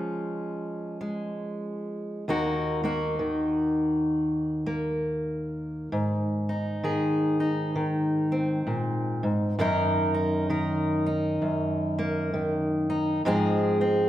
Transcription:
0, 0, Header, 1, 2, 480
1, 0, Start_track
1, 0, Tempo, 913242
1, 1198, Time_signature, 4, 2, 24, 8
1, 7403, End_track
2, 0, Start_track
2, 0, Title_t, "Steel-string acoustic guitar"
2, 0, Program_c, 0, 25
2, 0, Note_on_c, 0, 53, 58
2, 0, Note_on_c, 0, 56, 52
2, 0, Note_on_c, 0, 61, 51
2, 0, Note_on_c, 0, 65, 57
2, 523, Note_off_c, 0, 56, 0
2, 530, Note_on_c, 0, 56, 50
2, 1176, Note_off_c, 0, 53, 0
2, 1181, Note_off_c, 0, 61, 0
2, 1198, Note_off_c, 0, 56, 0
2, 1198, Note_on_c, 0, 39, 76
2, 1202, Note_on_c, 0, 58, 61
2, 1205, Note_off_c, 0, 65, 0
2, 1206, Note_on_c, 0, 63, 61
2, 1209, Note_on_c, 0, 66, 69
2, 1484, Note_off_c, 0, 58, 0
2, 1490, Note_off_c, 0, 63, 0
2, 1491, Note_off_c, 0, 66, 0
2, 1491, Note_on_c, 0, 58, 53
2, 1496, Note_on_c, 0, 63, 52
2, 1498, Note_on_c, 0, 66, 60
2, 1678, Note_on_c, 0, 51, 57
2, 2445, Note_off_c, 0, 58, 0
2, 2452, Note_on_c, 0, 58, 53
2, 3097, Note_off_c, 0, 58, 0
2, 3099, Note_off_c, 0, 63, 0
2, 3100, Note_off_c, 0, 66, 0
2, 3110, Note_off_c, 0, 39, 0
2, 3113, Note_on_c, 0, 44, 75
2, 3412, Note_on_c, 0, 63, 55
2, 3587, Note_off_c, 0, 51, 0
2, 3593, Note_on_c, 0, 51, 60
2, 3598, Note_on_c, 0, 68, 55
2, 3888, Note_off_c, 0, 63, 0
2, 3890, Note_on_c, 0, 63, 54
2, 4070, Note_off_c, 0, 51, 0
2, 4076, Note_on_c, 0, 51, 64
2, 4373, Note_on_c, 0, 60, 56
2, 4553, Note_off_c, 0, 51, 0
2, 4555, Note_on_c, 0, 46, 63
2, 4846, Note_off_c, 0, 44, 0
2, 4850, Note_off_c, 0, 46, 0
2, 4852, Note_on_c, 0, 44, 58
2, 5017, Note_off_c, 0, 63, 0
2, 5017, Note_off_c, 0, 68, 0
2, 5018, Note_off_c, 0, 60, 0
2, 5037, Note_off_c, 0, 44, 0
2, 5039, Note_on_c, 0, 42, 81
2, 5042, Note_on_c, 0, 51, 65
2, 5046, Note_on_c, 0, 58, 66
2, 5050, Note_on_c, 0, 63, 65
2, 5052, Note_on_c, 0, 70, 70
2, 5325, Note_off_c, 0, 63, 0
2, 5331, Note_on_c, 0, 63, 56
2, 5510, Note_off_c, 0, 51, 0
2, 5514, Note_off_c, 0, 70, 0
2, 5517, Note_on_c, 0, 51, 62
2, 5521, Note_on_c, 0, 70, 58
2, 5809, Note_off_c, 0, 63, 0
2, 5815, Note_on_c, 0, 63, 57
2, 5994, Note_off_c, 0, 42, 0
2, 6001, Note_on_c, 0, 42, 63
2, 6293, Note_off_c, 0, 58, 0
2, 6300, Note_on_c, 0, 58, 57
2, 6478, Note_off_c, 0, 51, 0
2, 6484, Note_on_c, 0, 51, 65
2, 6773, Note_off_c, 0, 63, 0
2, 6779, Note_on_c, 0, 63, 60
2, 6939, Note_off_c, 0, 42, 0
2, 6939, Note_off_c, 0, 70, 0
2, 6942, Note_off_c, 0, 58, 0
2, 6942, Note_off_c, 0, 63, 0
2, 6963, Note_off_c, 0, 51, 0
2, 6965, Note_on_c, 0, 44, 83
2, 6969, Note_on_c, 0, 53, 67
2, 6971, Note_on_c, 0, 56, 66
2, 6975, Note_on_c, 0, 60, 67
2, 6979, Note_on_c, 0, 68, 76
2, 7257, Note_off_c, 0, 60, 0
2, 7259, Note_on_c, 0, 60, 61
2, 7403, Note_off_c, 0, 44, 0
2, 7403, Note_off_c, 0, 53, 0
2, 7403, Note_off_c, 0, 56, 0
2, 7403, Note_off_c, 0, 60, 0
2, 7403, Note_off_c, 0, 68, 0
2, 7403, End_track
0, 0, End_of_file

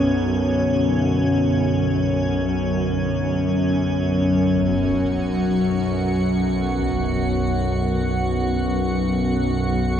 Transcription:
0, 0, Header, 1, 5, 480
1, 0, Start_track
1, 0, Key_signature, 2, "minor"
1, 0, Tempo, 500000
1, 9590, End_track
2, 0, Start_track
2, 0, Title_t, "Ambient pad"
2, 0, Program_c, 0, 92
2, 0, Note_on_c, 0, 61, 70
2, 0, Note_on_c, 0, 73, 78
2, 4377, Note_off_c, 0, 61, 0
2, 4377, Note_on_c, 0, 66, 77
2, 4380, Note_off_c, 0, 73, 0
2, 4394, Note_on_c, 0, 78, 74
2, 9590, Note_off_c, 0, 66, 0
2, 9590, Note_off_c, 0, 78, 0
2, 9590, End_track
3, 0, Start_track
3, 0, Title_t, "Analog synth pad"
3, 0, Program_c, 1, 89
3, 0, Note_on_c, 1, 50, 66
3, 0, Note_on_c, 1, 54, 69
3, 0, Note_on_c, 1, 59, 84
3, 0, Note_on_c, 1, 61, 89
3, 4368, Note_off_c, 1, 54, 0
3, 4370, Note_off_c, 1, 61, 0
3, 4377, Note_off_c, 1, 59, 0
3, 4380, Note_off_c, 1, 50, 0
3, 9590, End_track
4, 0, Start_track
4, 0, Title_t, "Synth drone"
4, 0, Program_c, 2, 95
4, 0, Note_on_c, 2, 35, 76
4, 0, Note_on_c, 2, 42, 71
4, 4358, Note_off_c, 2, 35, 0
4, 4367, Note_off_c, 2, 42, 0
4, 4370, Note_on_c, 2, 35, 75
4, 4379, Note_on_c, 2, 42, 74
4, 9590, Note_off_c, 2, 35, 0
4, 9590, Note_off_c, 2, 42, 0
4, 9590, End_track
5, 0, Start_track
5, 0, Title_t, "Impact"
5, 0, Program_c, 3, 103
5, 4383, Note_on_c, 3, 60, 73
5, 4591, Note_off_c, 3, 60, 0
5, 6509, Note_on_c, 3, 60, 56
5, 6721, Note_off_c, 3, 60, 0
5, 9590, End_track
0, 0, End_of_file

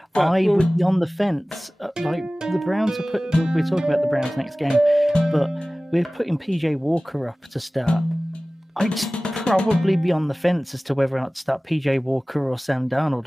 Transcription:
0, 0, Header, 1, 4, 480
1, 0, Start_track
1, 0, Tempo, 910470
1, 316, Time_signature, 10, 3, 24, 8
1, 6652, End_track
2, 0, Start_track
2, 0, Title_t, "Oud"
2, 0, Program_c, 0, 24
2, 1035, Note_on_c, 0, 65, 96
2, 1268, Note_off_c, 0, 65, 0
2, 1270, Note_on_c, 0, 63, 88
2, 1514, Note_on_c, 0, 59, 79
2, 1521, Note_off_c, 0, 63, 0
2, 1749, Note_off_c, 0, 59, 0
2, 1751, Note_on_c, 0, 60, 81
2, 1989, Note_on_c, 0, 62, 74
2, 2001, Note_off_c, 0, 60, 0
2, 2226, Note_off_c, 0, 62, 0
2, 2228, Note_on_c, 0, 63, 88
2, 2476, Note_off_c, 0, 63, 0
2, 2478, Note_on_c, 0, 62, 81
2, 2675, Note_off_c, 0, 62, 0
2, 2682, Note_on_c, 0, 62, 59
2, 2718, Note_off_c, 0, 62, 0
2, 2720, Note_on_c, 0, 60, 74
2, 4616, Note_off_c, 0, 60, 0
2, 5115, Note_on_c, 0, 60, 74
2, 5337, Note_off_c, 0, 60, 0
2, 6652, End_track
3, 0, Start_track
3, 0, Title_t, "Darbuka"
3, 82, Note_on_c, 9, 63, 61
3, 135, Note_off_c, 9, 63, 0
3, 314, Note_on_c, 9, 64, 83
3, 367, Note_off_c, 9, 64, 0
3, 798, Note_on_c, 9, 63, 62
3, 850, Note_off_c, 9, 63, 0
3, 1043, Note_on_c, 9, 62, 22
3, 1096, Note_off_c, 9, 62, 0
3, 1758, Note_on_c, 9, 64, 91
3, 1810, Note_off_c, 9, 64, 0
3, 2000, Note_on_c, 9, 62, 26
3, 2053, Note_off_c, 9, 62, 0
3, 2237, Note_on_c, 9, 63, 61
3, 2289, Note_off_c, 9, 63, 0
3, 2479, Note_on_c, 9, 63, 68
3, 2532, Note_off_c, 9, 63, 0
3, 2714, Note_on_c, 9, 64, 83
3, 2767, Note_off_c, 9, 64, 0
3, 3190, Note_on_c, 9, 63, 68
3, 3243, Note_off_c, 9, 63, 0
3, 3430, Note_on_c, 9, 62, 23
3, 3483, Note_off_c, 9, 62, 0
3, 3672, Note_on_c, 9, 62, 25
3, 3725, Note_off_c, 9, 62, 0
3, 3912, Note_on_c, 9, 62, 23
3, 3965, Note_off_c, 9, 62, 0
3, 4149, Note_on_c, 9, 64, 82
3, 4202, Note_off_c, 9, 64, 0
3, 4275, Note_on_c, 9, 62, 26
3, 4327, Note_off_c, 9, 62, 0
3, 4393, Note_on_c, 9, 62, 28
3, 4446, Note_off_c, 9, 62, 0
3, 4638, Note_on_c, 9, 63, 69
3, 4691, Note_off_c, 9, 63, 0
3, 4876, Note_on_c, 9, 63, 68
3, 4929, Note_off_c, 9, 63, 0
3, 5119, Note_on_c, 9, 64, 72
3, 5172, Note_off_c, 9, 64, 0
3, 6652, End_track
4, 0, Start_track
4, 0, Title_t, "Riq"
4, 80, Note_on_c, 9, 54, 47
4, 132, Note_off_c, 9, 54, 0
4, 319, Note_on_c, 9, 54, 46
4, 372, Note_off_c, 9, 54, 0
4, 802, Note_on_c, 9, 54, 49
4, 854, Note_off_c, 9, 54, 0
4, 1044, Note_on_c, 9, 54, 18
4, 1097, Note_off_c, 9, 54, 0
4, 1524, Note_on_c, 9, 54, 16
4, 1577, Note_off_c, 9, 54, 0
4, 1762, Note_on_c, 9, 54, 50
4, 1815, Note_off_c, 9, 54, 0
4, 2243, Note_on_c, 9, 54, 54
4, 2295, Note_off_c, 9, 54, 0
4, 2479, Note_on_c, 9, 54, 48
4, 2532, Note_off_c, 9, 54, 0
4, 2716, Note_on_c, 9, 54, 51
4, 2769, Note_off_c, 9, 54, 0
4, 2960, Note_on_c, 9, 54, 18
4, 3012, Note_off_c, 9, 54, 0
4, 3438, Note_on_c, 9, 54, 17
4, 3490, Note_off_c, 9, 54, 0
4, 3674, Note_on_c, 9, 54, 18
4, 3727, Note_off_c, 9, 54, 0
4, 3920, Note_on_c, 9, 54, 17
4, 3973, Note_off_c, 9, 54, 0
4, 4156, Note_on_c, 9, 54, 53
4, 4208, Note_off_c, 9, 54, 0
4, 4401, Note_on_c, 9, 54, 17
4, 4454, Note_off_c, 9, 54, 0
4, 4643, Note_on_c, 9, 54, 52
4, 4695, Note_off_c, 9, 54, 0
4, 4700, Note_on_c, 9, 54, 61
4, 4753, Note_off_c, 9, 54, 0
4, 4757, Note_on_c, 9, 54, 58
4, 4810, Note_off_c, 9, 54, 0
4, 4817, Note_on_c, 9, 54, 65
4, 4869, Note_off_c, 9, 54, 0
4, 4876, Note_on_c, 9, 54, 67
4, 4928, Note_off_c, 9, 54, 0
4, 4934, Note_on_c, 9, 54, 69
4, 4987, Note_off_c, 9, 54, 0
4, 4991, Note_on_c, 9, 54, 76
4, 5043, Note_off_c, 9, 54, 0
4, 5054, Note_on_c, 9, 54, 79
4, 5107, Note_off_c, 9, 54, 0
4, 5118, Note_on_c, 9, 54, 72
4, 5171, Note_off_c, 9, 54, 0
4, 6652, End_track
0, 0, End_of_file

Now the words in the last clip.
But, I well, would be on the fence. Uh, Like the Browns are put. we're- We're talking about the Browns next game, but we're putting PJ Walker up to start. I'd probably be on the fence as to whether or not to start PJ Walker or Sam Darnold.